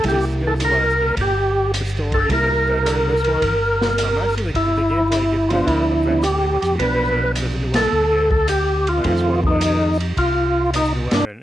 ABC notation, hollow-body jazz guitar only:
X:1
M:4/4
L:1/8
Q:"Swing" 1/4=107
K:Cmix
V:1 name="Hollow-body jazz guitar"
[G,B,E]3 z4 z | [G,B,E]3 z4 z | z3 [F,=B,D]2 [F,B,D] z2 | [F,=B,D]3 z4 z |
[_E,A,C]3 z4 z |]